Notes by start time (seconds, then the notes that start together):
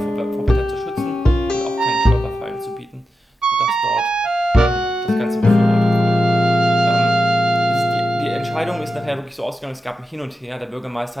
Already playing: A#2 G#3 D4 G#4
0.48 D#3 G4, kick
0.97 C#4
1.25 D#3 F4, kick
1.50 G4
1.80 A#5
2.05 A#2 G4, kick
3.43 C#6
3.71 A#5
3.99 G#5
4.27 F5
4.55 B2 F#4 A#4 D5 F#5, kick
5.08 A3
5.43 A#2 F3 G#3 F5
5.49 C4 G4